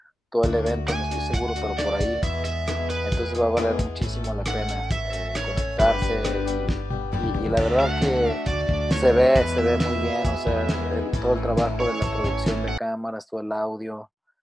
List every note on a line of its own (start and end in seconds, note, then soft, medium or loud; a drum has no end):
0.43 2.19 D2 medium
0.43 0.66 D3 medium
0.43 0.67 A3 medium
0.43 0.66 D4 medium
0.43 0.65 F#4 medium
0.43 kick medium
0.43 closed hi-hat medium
0.66 0.87 A3 soft
0.66 0.88 D4 soft
0.66 0.88 F#4 soft
0.66 closed hi-hat soft
0.88 1.11 D3 medium
0.88 1.11 A3 medium
0.88 1.11 D4 medium
0.88 1.09 F#4 medium
0.88 1.34 G#5 medium
0.88 cross-stick medium
0.88 closed hi-hat medium
1.11 1.33 A3 soft
1.11 1.34 D4 soft
1.11 1.33 F#4 soft
1.11 closed hi-hat medium
1.33 1.55 D3 soft
1.33 1.56 A3 soft
1.33 1.55 D4 soft
1.33 1.54 F#4 soft
1.33 1.80 F#5 medium
1.33 kick medium
1.33 closed hi-hat medium
1.55 1.77 A3 soft
1.55 1.77 D4 soft
1.55 1.78 F#4 soft
1.55 closed hi-hat soft
1.78 2.00 D3 medium
1.78 2.00 A3 medium
1.78 2.00 D4 medium
1.78 1.99 F#4 medium
1.78 2.23 D5 medium
1.78 cross-stick medium
1.78 closed hi-hat medium
2.00 2.23 A3 soft
2.00 2.23 D4 soft
2.00 2.22 F#4 soft
2.00 kick medium
2.00 closed hi-hat soft
2.22 2.45 E2 medium
2.22 3.98 E2 medium
2.22 2.45 B2 medium
2.22 2.45 E3 medium
2.22 2.45 G#3 medium
2.22 2.44 B3 medium
2.22 2.43 G#4 medium
2.22 2.43 E5 medium
2.22 kick medium
2.22 closed hi-hat medium
2.44 2.66 E3 soft
2.44 2.67 G#3 soft
2.44 2.67 B3 soft
2.44 2.67 G#4 soft
2.44 2.86 E5 medium
2.44 closed hi-hat soft
2.67 2.89 E2 medium
2.67 2.89 B2 medium
2.67 2.90 E3 medium
2.67 2.90 G#3 medium
2.67 2.89 B3 medium
2.67 2.88 G#4 medium
2.67 cross-stick medium
2.67 closed hi-hat medium
2.89 3.11 E3 soft
2.89 3.11 G#3 soft
2.89 3.12 B3 soft
2.89 3.12 G#4 soft
2.89 3.32 B4 medium
2.89 closed hi-hat soft
3.12 3.34 E3 soft
3.12 3.35 G#3 soft
3.12 3.35 B3 soft
3.12 3.34 G#4 medium
3.12 kick medium
3.12 closed hi-hat medium
3.35 3.57 E3 soft
3.35 3.57 G#3 soft
3.35 3.57 B3 soft
3.35 3.57 G#4 soft
3.35 closed hi-hat soft
3.57 3.80 E2 medium
3.57 3.80 B2 medium
3.57 3.80 E3 medium
3.57 3.80 G#3 medium
3.57 3.79 B3 medium
3.57 3.79 G#4 medium
3.57 cross-stick medium
3.57 closed hi-hat medium
3.79 4.02 E3 soft
3.79 4.03 G#3 soft
3.79 4.02 B3 soft
3.79 4.02 G#4 soft
3.79 kick medium
3.79 closed hi-hat soft
4.01 5.76 A1 medium
4.01 4.24 A2 medium
4.01 4.25 E3 medium
4.01 4.25 A3 medium
4.01 4.24 C#4 medium
4.01 4.23 A4 medium
4.01 kick medium
4.01 closed hi-hat medium
4.24 4.47 A3 soft
4.24 4.47 C#4 soft
4.24 4.46 A4 soft
4.24 closed hi-hat soft
4.46 4.69 A2 medium
4.46 4.69 E3 medium
4.46 4.70 A3 medium
4.46 4.69 C#4 medium
4.46 4.68 A4 medium
4.46 4.89 F#5 medium
4.46 cross-stick medium
4.46 closed hi-hat medium
4.69 4.90 A3 soft
4.69 4.91 C#4 soft
4.69 4.91 A4 soft
4.69 closed hi-hat medium
4.91 5.13 E3 soft
4.91 5.13 A3 soft
4.91 5.13 C#4 soft
4.91 5.12 A4 soft
4.91 5.37 E5 medium
4.91 kick medium
4.91 closed hi-hat medium
5.13 5.35 A3 soft
5.13 5.35 C#4 soft
5.13 5.35 A4 soft
5.13 closed hi-hat soft
5.35 5.58 A2 medium
5.35 5.58 E3 medium
5.35 5.57 A3 medium
5.35 5.56 C#4 medium
5.35 5.55 A4 medium
5.35 5.79 C#5 medium
5.35 cross-stick medium
5.35 closed hi-hat medium
5.56 5.80 A3 soft
5.56 5.80 C#4 soft
5.56 5.79 A4 soft
5.56 kick medium
5.56 closed hi-hat medium
5.79 7.54 G1 medium
5.79 6.02 G2 medium
5.79 6.02 D3 medium
5.79 6.02 G3 medium
5.79 6.02 B3 medium
5.79 6.01 D4 medium
5.79 6.00 G4 medium
5.79 6.65 B4 medium
5.79 kick medium
5.79 closed hi-hat medium
6.01 6.23 G3 soft
6.01 6.24 B3 soft
6.01 6.24 D4 soft
6.01 6.24 G4 soft
6.01 kick medium
6.01 closed hi-hat medium
6.23 6.46 G2 medium
6.23 6.47 D3 medium
6.23 6.47 G3 medium
6.23 6.46 B3 medium
6.23 6.45 D4 medium
6.23 6.44 G4 medium
6.23 cross-stick medium
6.23 closed hi-hat medium
6.46 6.66 G3 soft
6.46 6.67 B3 soft
6.46 6.68 D4 soft
6.46 6.69 G4 soft
6.46 closed hi-hat soft
6.67 6.91 G3 medium
6.67 6.91 B3 soft
6.67 6.90 D4 medium
6.67 6.89 G4 medium
6.67 kick medium
6.67 snare soft
6.90 7.12 G3 soft
6.90 7.12 B3 soft
6.90 7.12 D4 soft
6.90 7.13 G4 soft
6.90 high tom medium
7.12 7.35 G2 medium
7.12 7.35 D3 medium
7.12 7.35 G3 medium
7.12 7.34 B3 medium
7.12 7.34 D4 medium
7.12 7.33 G4 medium
7.12 mid tom medium
7.24 mid tom medium
7.34 7.56 G3 soft
7.34 7.57 B3 soft
7.34 7.57 D4 soft
7.34 7.57 G4 medium
7.34 floor tom medium
7.46 floor tom medium
7.57 8.30 D2 medium
7.57 7.80 D3 medium
7.57 7.80 A3 medium
7.57 7.79 D4 medium
7.57 7.78 F#4 medium
7.57 kick medium
7.57 crash medium
7.79 8.01 A3 soft
7.79 8.01 D4 soft
7.79 8.02 F#4 soft
7.79 8.32 F#5 medium
8.02 8.25 D3 medium
8.02 8.25 A3 medium
8.02 8.24 D4 medium
8.02 8.23 F#4 medium
8.02 snare medium
8.02 closed hi-hat medium
8.24 8.45 A3 soft
8.24 8.46 D4 soft
8.24 8.46 F#4 soft
8.32 8.49 E5 medium
8.45 8.65 D2 medium
8.45 8.68 D3 soft
8.45 8.68 A3 medium
8.45 8.67 D4 soft
8.45 8.66 F#4 medium
8.45 8.92 D5 medium
8.45 kick medium
8.45 closed hi-hat medium
8.67 9.23 D2 medium
8.67 8.89 A3 soft
8.67 8.90 D4 soft
8.67 8.90 F#4 soft
8.67 kick medium
8.89 9.13 D3 medium
8.89 9.13 A3 medium
8.89 9.12 D4 medium
8.89 9.11 F#4 medium
8.89 9.36 C#5 medium
8.89 snare medium
8.89 closed hi-hat medium
9.12 9.36 D3 medium
9.12 9.34 A3 soft
9.12 9.35 D4 soft
9.12 9.35 F#4 soft
9.34 9.57 E2 medium
9.34 10.08 E2 medium
9.34 9.57 B2 medium
9.34 9.57 E3 medium
9.34 9.57 G#3 medium
9.34 9.57 B3 medium
9.34 9.56 E4 medium
9.34 9.57 B4 medium
9.34 kick loud
9.34 closed hi-hat medium
9.57 10.69 B2 medium
9.57 9.80 E3 soft
9.57 9.79 G#3 soft
9.57 9.80 B3 soft
9.57 9.80 E4 soft
9.57 9.79 E5 medium
9.80 10.02 E2 medium
9.80 10.02 B2 medium
9.80 10.02 E3 medium
9.80 10.02 G#3 medium
9.80 10.01 B3 medium
9.80 10.00 E4 medium
9.80 10.87 E5 medium
9.80 snare loud
9.80 closed hi-hat medium
10.01 10.23 E3 soft
10.01 10.24 G#3 soft
10.01 10.24 B3 soft
10.01 10.24 E4 medium
10.24 10.34 E2 medium
10.24 10.46 E3 soft
10.24 10.47 G#3 medium
10.24 10.46 B3 soft
10.24 10.45 E4 medium
10.24 11.13 G#4 medium
10.24 kick medium
10.24 closed hi-hat medium
10.47 11.01 E2 medium
10.47 10.68 E3 soft
10.47 10.69 G#3 soft
10.47 10.69 B3 soft
10.47 10.69 E4 medium
10.47 kick medium
10.69 10.91 E2 medium
10.69 10.91 B2 medium
10.69 10.91 E3 medium
10.69 10.92 G#3 medium
10.69 10.92 B3 medium
10.69 10.91 E4 medium
10.69 snare medium
10.69 closed hi-hat soft
10.92 11.12 E3 soft
10.92 11.14 G#3 soft
10.92 11.14 B3 medium
10.92 11.14 E4 medium
11.13 11.85 A1 medium
11.13 11.36 A2 medium
11.13 11.36 E3 medium
11.13 11.36 A3 medium
11.13 11.35 C#4 medium
11.13 11.34 E4 medium
11.13 kick loud
11.13 closed hi-hat soft
11.36 11.57 E3 medium
11.36 11.58 A3 soft
11.36 11.58 C#4 soft
11.36 11.58 E4 medium
11.57 11.80 A2 medium
11.57 11.80 E3 medium
11.57 11.81 A3 medium
11.57 11.81 C#4 medium
11.57 11.80 E4 medium
11.57 snare medium
11.57 closed hi-hat medium
11.80 12.03 A3 soft
11.80 12.03 C#4 soft
11.80 12.03 E4 soft
11.80 12.65 C#5 medium
12.02 12.20 A1 medium
12.02 12.25 E3 soft
12.02 12.25 A3 soft
12.02 12.24 C#4 soft
12.02 12.23 E4 soft
12.02 12.78 A4 medium
12.02 kick medium
12.02 closed hi-hat medium
12.24 12.78 A1 medium
12.24 12.46 A3 soft
12.24 12.47 C#4 soft
12.24 12.46 E4 soft
12.24 kick medium
12.24 snare soft
12.46 12.69 A2 medium
12.46 12.69 E3 medium
12.46 12.69 A3 medium
12.46 12.68 C#4 medium
12.46 12.66 E4 medium
12.46 snare medium
12.46 closed hi-hat medium
12.67 12.78 E3 medium
12.67 12.78 A3 soft
12.67 12.78 C#4 soft
12.67 12.78 E4 soft
12.67 12.78 F#5 medium